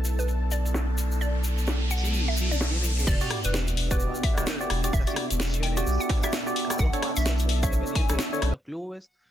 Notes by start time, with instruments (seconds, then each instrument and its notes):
Already playing: sub bass B1, ambient pad B3 E4 A4 D5, analog synth pad A4 A5, riser
0.05 open hi-hat, shaker
0.19 synth pluck B4, shaker
0.28 closed hi-hat, shaker
0.51 synth pluck D5, open hi-hat, shaker
0.65 closed hi-hat, shaker
0.74 snare, shaker
0.98 open hi-hat, shaker
1.11 shaker
1.21 synth pluck D5, closed hi-hat, shaker
1.35 closed hi-hat
1.44 open hi-hat, shaker
1.58 closed hi-hat, shaker
1.67 snare, shaker
1.91 synth pluck F#5, open hi-hat, shaker
2.05 shaker
2.14 closed hi-hat, shaker
2.28 synth pluck E5
2.37 open hi-hat, shaker
2.51 synth pluck D5, closed hi-hat, shaker
2.61 snare, shaker
2.84 open hi-hat, shaker
2.98 closed hi-hat, shaker
3.07 sub bass E1, analog synth pad D4 E5, synth pluck D5, kick, crash, sub drop, shaker
3.16 ambient pad E4
3.21 synth stab F#4 G4 D5, closed hi-hat, shaker
3.31 cross-stick, open hi-hat
3.44 sub bass E1, synth pluck B4, closed hi-hat, shaker
3.54 ambient pad A4, snare, shaker
3.67 closed hi-hat, shaker
3.77 open hi-hat
3.91 synth stab F#4 G4 D5, synth pluck B4, kick, closed hi-hat, shaker
4.00 shaker
4.15 shaker
4.23 synth pluck E5, kick, open hi-hat
4.37 sub bass E1, synth stab F#4 G4 D5, cross-stick, closed hi-hat, shaker
4.46 snare, shaker
4.60 synth stab F#4 G4 D5, shaker
4.70 sub bass E1, cross-stick, open hi-hat
4.84 synth stab F#4 G4 D5, closed hi-hat, shaker
4.93 sub bass E1, synth pluck E5, kick, shaker
5.07 synth stab F#4 G4 D5, closed hi-hat, shaker
5.16 cross-stick, open hi-hat
5.30 sub bass E1, closed hi-hat, shaker
5.40 snare, shaker
5.54 closed hi-hat, shaker
5.63 synth pluck G5, open hi-hat
5.77 synth stab F#4 G4 D5, closed hi-hat, shaker
5.86 sub bass B1, shaker
6.00 synth pluck F#5, shaker
6.09 kick, open hi-hat, high bongo
6.23 synth stab F#4 G4 D5, synth pluck E5, cross-stick, closed hi-hat, shaker
6.33 snare, shaker
6.47 synth stab F#4 G4 D5, shaker
6.56 open hi-hat
6.70 synth stab F#4 G4 D5, cross-stick, closed hi-hat, shaker
6.78 sub bass B1, synth pluck F#5, kick, shaker
6.93 synth stab D4 A4 C#5, closed hi-hat, shaker
7.03 cross-stick, open hi-hat
7.16 sub bass B1, synth pluck E5, closed hi-hat, shaker
7.26 snare, shaker
7.39 closed hi-hat, shaker
7.49 open hi-hat
7.63 synth stab D4 A4 C#5, synth pluck E5, kick, closed hi-hat, shaker
7.73 shaker
7.86 shaker
7.95 synth pluck G#5, kick, open hi-hat
8.09 sub bass B1, synth stab D4 A4 C#5, cross-stick, closed hi-hat, shaker
8.19 snare, shaker
8.33 synth stab D4 A4 C#5, shaker
8.42 sub bass B1, cross-stick, open hi-hat